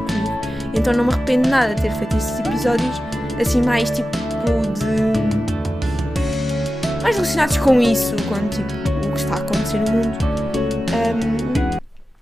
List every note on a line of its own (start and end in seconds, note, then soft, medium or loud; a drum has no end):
0.00 0.79 A2 medium
0.00 0.76 E3 medium
0.00 0.73 A3 medium
0.00 0.76 A3 medium
0.00 0.41 C#4 medium
0.00 0.79 C#4 medium
0.00 0.76 E4 medium
0.00 6.12 E4 medium
0.00 0.72 C#5 medium
0.00 0.78 C#5 medium
0.00 0.10 B5 loud
0.09 0.33 A1 medium
0.09 1.43 A3 medium
0.09 0.59 A5 loud
0.09 snare loud
0.09 closed hi-hat medium
0.26 closed hi-hat soft
0.43 0.67 C#2 loud
0.43 0.83 C#4 medium
0.43 closed hi-hat medium
0.60 closed hi-hat soft
0.76 1.25 D2 loud
0.76 1.74 D3 medium
0.76 1.09 E3 medium
0.76 6.12 E3 medium
0.76 2.01 A3 medium
0.76 2.01 D4 medium
0.76 6.12 D4 medium
0.76 2.01 E4 medium
0.76 6.12 A4 medium
0.76 1.45 D5 loud
0.76 2.02 D5 medium
0.76 6.12 A5 medium
0.76 kick loud
0.76 closed hi-hat loud
0.94 closed hi-hat medium
1.10 2.44 E3 medium
1.10 kick medium
1.10 closed hi-hat medium
1.27 closed hi-hat medium
1.44 1.68 D2 medium
1.44 2.11 A3 medium
1.44 2.11 E5 loud
1.44 snare loud
1.44 closed hi-hat medium
1.61 closed hi-hat soft
1.77 2.02 D2 loud
1.77 3.12 D4 medium
1.77 kick medium
1.77 closed hi-hat medium
1.95 closed hi-hat soft
2.11 2.35 D2 loud
2.11 2.78 A3 medium
2.11 2.47 E5 medium
2.11 kick loud
2.11 closed hi-hat medium
2.28 closed hi-hat medium
2.44 2.69 C#2 medium
2.44 3.45 E3 medium
2.44 3.38 A3 medium
2.44 3.39 D4 medium
2.44 3.39 E4 medium
2.44 3.39 D5 medium
2.44 3.13 A5 medium
2.44 closed hi-hat medium
2.62 closed hi-hat medium
2.79 3.03 D2 medium
2.79 4.13 A3 medium
2.79 snare loud
2.79 closed hi-hat medium
2.95 closed hi-hat soft
3.12 3.37 C#2 loud
3.12 4.47 D4 medium
3.12 closed hi-hat medium
3.30 closed hi-hat medium
3.46 3.95 D2 loud
3.46 4.43 D3 medium
3.46 3.78 E3 medium
3.46 4.71 A3 medium
3.46 4.71 D4 medium
3.46 4.71 E4 medium
3.46 4.15 D5 loud
3.46 4.71 D5 medium
3.46 kick loud
3.46 closed hi-hat loud
3.63 closed hi-hat soft
3.79 5.14 E3 medium
3.79 closed hi-hat medium
3.97 closed hi-hat medium
4.13 4.38 D2 loud
4.13 4.80 A3 medium
4.13 4.48 E5 loud
4.13 snare loud
4.13 closed hi-hat medium
4.13 tambourine medium
4.31 closed hi-hat medium
4.47 4.71 D2 medium
4.47 5.82 D4 medium
4.47 4.82 D5 loud
4.47 kick medium
4.47 closed hi-hat medium
4.64 closed hi-hat soft
4.80 5.05 D2 loud
4.80 5.48 A3 medium
4.80 5.82 E5 loud
4.80 closed hi-hat medium
4.80 high tom medium
4.98 closed hi-hat medium
4.98 high tom medium
5.14 5.39 C#2 medium
5.14 6.16 E3 medium
5.14 6.08 A3 medium
5.14 6.08 D4 medium
5.14 6.09 E4 medium
5.14 6.09 D5 medium
5.14 closed hi-hat medium
5.14 mid tom medium
5.31 closed hi-hat medium
5.31 mid tom medium
5.48 5.73 D2 medium
5.48 6.83 A3 medium
5.48 closed hi-hat medium
5.48 mid tom medium
5.65 closed hi-hat medium
5.65 mid tom medium
5.82 6.07 C#2 medium
5.82 6.50 D4 medium
5.82 floor tom loud
5.82 open hi-hat medium
5.99 closed hi-hat medium
5.99 floor tom medium
6.16 6.64 D2 loud
6.16 7.13 D3 medium
6.16 11.51 F#3 medium
6.16 8.84 F#3 medium
6.16 7.41 A3 medium
6.16 11.51 A3 medium
6.16 7.41 C#4 medium
6.16 11.79 F#4 medium
6.16 7.41 F#4 medium
6.16 7.83 F#4 medium
6.16 6.86 C#5 loud
6.16 7.41 C#5 medium
6.16 kick loud
6.16 closed hi-hat loud
6.16 crash loud
6.33 closed hi-hat medium
6.49 7.16 C#4 medium
6.49 closed hi-hat medium
6.66 closed hi-hat medium
6.83 7.08 D2 loud
6.83 7.50 A3 medium
6.83 7.51 E5 loud
6.83 snare loud
6.83 closed hi-hat loud
6.83 tambourine medium
7.00 closed hi-hat medium
7.17 7.41 D2 medium
7.17 8.52 C#4 medium
7.17 closed hi-hat medium
7.34 closed hi-hat soft
7.51 7.75 D2 loud
7.51 8.17 A3 medium
7.51 7.88 D5 loud
7.51 kick loud
7.51 closed hi-hat medium
7.68 closed hi-hat soft
7.84 8.09 C#2 loud
7.84 8.78 A3 medium
7.84 8.78 C#4 medium
7.84 8.85 F#4 medium
7.84 8.78 F#4 medium
7.84 8.79 C#5 medium
7.84 8.53 C#5 medium
7.84 closed hi-hat medium
8.02 closed hi-hat medium
8.18 8.42 E2 loud
8.18 9.52 A3 medium
8.18 snare loud
8.18 closed hi-hat medium
8.18 tambourine medium
8.35 closed hi-hat medium
8.52 8.76 C#2 loud
8.52 8.69 B3 medium
8.52 closed hi-hat medium
8.69 9.18 C#4 soft
8.69 closed hi-hat medium
8.85 9.34 D2 loud
8.85 9.83 D3 medium
8.85 11.55 F#3 medium
8.85 10.10 A3 medium
8.85 10.10 C#4 medium
8.85 10.11 F#4 medium
8.85 10.53 F#4 medium
8.85 10.11 C#5 medium
8.85 9.57 C#5 loud
8.85 kick loud
8.85 closed hi-hat loud
9.03 closed hi-hat medium
9.19 9.86 C#4 medium
9.19 closed hi-hat medium
9.36 closed hi-hat medium
9.53 9.77 D2 loud
9.53 10.19 A3 medium
9.53 10.24 E5 loud
9.53 snare loud
9.53 closed hi-hat loud
9.53 tambourine medium
9.70 closed hi-hat medium
9.86 10.11 D2 medium
9.86 11.20 C#4 medium
9.86 closed hi-hat medium
10.03 closed hi-hat soft
10.20 10.44 D2 loud
10.20 10.87 A3 medium
10.20 10.58 D5 loud
10.20 kick medium
10.20 closed hi-hat medium
10.37 closed hi-hat medium
10.53 10.79 C#2 medium
10.53 11.48 A3 medium
10.53 11.48 C#4 medium
10.53 11.55 F#4 medium
10.53 11.48 F#4 medium
10.53 11.48 A4 medium
10.53 11.23 C#5 medium
10.53 closed hi-hat medium
10.71 closed hi-hat medium
10.88 11.12 E2 medium
10.88 11.62 A3 medium
10.88 snare loud
10.88 closed hi-hat medium
10.88 tambourine medium
11.05 closed hi-hat soft
11.21 11.46 D2 medium
11.21 11.62 C#4 medium
11.21 closed hi-hat medium
11.39 closed hi-hat medium
11.55 11.79 E2 loud
11.55 11.79 E3 medium
11.55 11.79 G#3 medium
11.55 11.79 B3 medium
11.55 11.79 D4 medium
11.55 11.79 E4 medium
11.55 11.79 G#4 medium
11.55 11.79 B4 medium
11.55 11.79 F#5 loud
11.55 kick loud
11.55 closed hi-hat loud
11.72 closed hi-hat medium